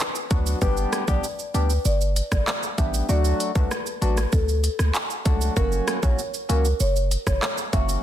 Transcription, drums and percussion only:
0.00 clap, shaker
0.15 shaker
0.31 kick, closed hi-hat, shaker
0.47 shaker
0.62 kick, shaker
0.77 shaker
0.93 cross-stick, closed hi-hat, shaker
1.08 kick, shaker
1.24 shaker
1.39 shaker
1.55 closed hi-hat, shaker
1.70 shaker
1.85 shaker
2.01 shaker
2.16 closed hi-hat, shaker
2.32 kick, cross-stick, shaker
2.47 cross-stick, clap, shaker
2.63 shaker
2.78 kick, closed hi-hat, shaker
2.94 shaker
3.09 shaker
3.25 shaker
3.40 closed hi-hat, shaker
3.55 kick, shaker
3.71 cross-stick, shaker
3.86 shaker
4.02 closed hi-hat, shaker
4.17 cross-stick, shaker
4.33 kick, shaker
4.49 shaker
4.64 closed hi-hat, shaker
4.79 cross-stick, shaker
4.95 clap, shaker
5.10 shaker
5.26 kick, closed hi-hat, shaker
5.41 shaker
5.57 kick, shaker
5.72 shaker
5.88 cross-stick, closed hi-hat, shaker
6.03 kick, shaker
6.19 shaker
6.34 shaker
6.50 closed hi-hat, shaker
6.65 shaker
6.80 shaker
6.96 shaker
7.11 closed hi-hat, shaker
7.27 kick, cross-stick, shaker
7.42 cross-stick, clap, shaker
7.58 shaker
7.73 kick, closed hi-hat, shaker
7.89 shaker

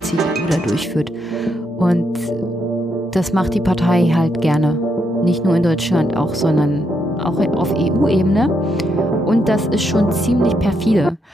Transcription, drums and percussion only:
0.04 muted conga, cabasa
0.20 cabasa
0.36 claves
0.51 muted conga, cabasa
0.68 cabasa
1.15 cabasa
1.32 cabasa
1.47 snare
1.79 cabasa
1.96 cabasa
2.11 cabasa
2.42 snare, cabasa
2.60 cabasa
2.75 cabasa
3.07 cabasa
3.24 cabasa
3.39 cabasa
3.71 cabasa
3.88 cabasa
4.02 snare
4.35 cabasa
4.51 cabasa
4.66 cabasa
4.98 snare, cabasa
5.15 cabasa
5.30 cabasa
5.62 cabasa
5.79 cabasa
5.94 cabasa
6.26 cabasa
6.43 cabasa
6.57 snare
6.90 cabasa
7.06 cabasa
7.22 cabasa
7.53 snare, cabasa
7.70 cabasa
7.86 cabasa
8.18 cabasa
8.34 cabasa
8.49 cabasa
8.81 cabasa
8.98 cabasa
9.13 snare
9.45 cabasa
9.62 cabasa
9.77 cabasa
10.08 snare, cabasa
10.26 cabasa
10.41 cabasa
10.73 cabasa
10.90 cabasa
11.05 cabasa

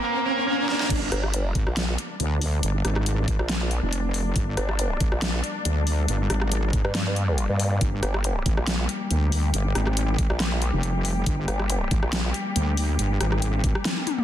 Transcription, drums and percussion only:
0.69 snare
0.80 snare
0.90 kick, closed hi-hat, crash
1.12 cross-stick, closed hi-hat
1.23 cross-stick
1.34 closed hi-hat
1.55 kick, closed hi-hat
1.67 cross-stick
1.77 snare, closed hi-hat
1.98 closed hi-hat
2.20 closed hi-hat
2.41 open hi-hat
2.63 closed hi-hat
2.85 cross-stick, closed hi-hat
2.96 cross-stick
3.06 closed hi-hat
3.28 kick, closed hi-hat
3.39 cross-stick
3.49 snare, closed hi-hat
3.71 closed hi-hat
3.93 closed hi-hat
4.14 open hi-hat
4.36 kick, closed hi-hat
4.57 cross-stick, closed hi-hat
4.69 cross-stick
4.79 closed hi-hat
5.00 kick, closed hi-hat
5.12 cross-stick
5.22 snare, closed hi-hat
5.44 closed hi-hat
5.65 closed hi-hat
5.87 open hi-hat
6.08 closed hi-hat
6.30 cross-stick, closed hi-hat
6.42 cross-stick
6.52 closed hi-hat
6.73 kick, closed hi-hat
6.85 cross-stick
6.95 snare, closed hi-hat
7.16 closed hi-hat
7.38 closed hi-hat
7.60 open hi-hat
7.81 kick, closed hi-hat
8.03 cross-stick, closed hi-hat
8.14 cross-stick
8.24 closed hi-hat
8.46 kick, closed hi-hat
8.57 cross-stick
8.67 snare, closed hi-hat
8.89 closed hi-hat
9.11 closed hi-hat
9.32 open hi-hat
9.54 closed hi-hat
9.75 cross-stick, closed hi-hat
9.87 cross-stick
9.97 closed hi-hat
10.18 kick, closed hi-hat
10.30 cross-stick
10.40 snare, closed hi-hat
10.62 closed hi-hat
10.83 closed hi-hat
11.05 open hi-hat
11.26 kick, closed hi-hat
11.48 cross-stick, closed hi-hat
11.59 cross-stick
11.70 closed hi-hat
11.91 kick, closed hi-hat
12.03 cross-stick
12.13 snare, closed hi-hat
12.34 closed hi-hat
12.56 closed hi-hat
12.77 open hi-hat
12.99 closed hi-hat
13.21 cross-stick, closed hi-hat
13.32 cross-stick
13.42 closed hi-hat
13.64 kick, closed hi-hat
13.75 cross-stick
13.85 snare, closed hi-hat, high tom
13.97 high tom
14.07 closed hi-hat, high tom
14.18 mid tom

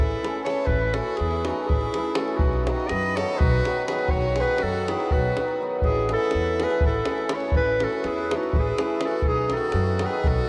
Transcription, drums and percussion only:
0.11 davul high
0.24 davul high
0.35 davul high
0.46 davul high
0.57 davul high
0.67 davul low
0.81 davul high
0.94 davul high
1.07 davul high
1.17 davul high
1.31 davul high
1.45 davul high
1.69 davul low
1.81 davul high
1.94 davul high
2.05 davul high
2.15 davul high
2.28 davul high
2.39 davul low
2.53 davul high
2.67 davul high
2.80 davul high
2.89 davul high
3.03 davul high
3.17 davul high
3.28 davul high
3.40 davul low
3.54 davul high
3.65 davul high
3.88 davul high
3.98 davul high
4.08 davul low
4.22 davul high
4.36 davul high
4.48 davul high
4.58 davul high
4.74 davul high
4.88 davul high
5.00 davul high
5.11 davul low
5.37 davul high
5.48 davul high
5.82 davul low
5.95 davul high
6.09 davul high
6.20 davul high
6.31 davul high
6.46 davul high
6.60 davul high
6.71 davul high
6.81 davul low
6.94 davul high
7.05 davul high
7.18 davul high
7.29 davul high
7.40 davul high
7.52 davul low
7.66 davul high
7.80 davul high
7.93 davul high
8.04 davul high
8.18 davul high
8.31 davul high
8.43 davul high
8.53 davul low
8.67 davul high
8.78 davul high
8.90 davul high
9.01 davul high
9.11 davul high
9.22 davul low
9.36 davul high
9.50 davul high
9.61 davul high
9.72 davul high
9.87 davul high
9.99 davul high
10.11 davul high
10.24 davul low
10.36 davul high

